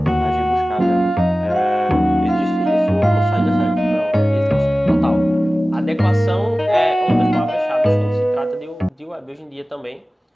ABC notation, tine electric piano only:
X:1
M:4/4
L:1/8
Q:"Swing 16ths" 1/4=81
K:G#dor
V:1 name="Tine electric piano"
z2 [F,A,CE] z2 [E,F,A,CD]3 | z [F,A,B,D] z3 [E,G,B,D]3 | z3 [F,A,B,D] z4 |]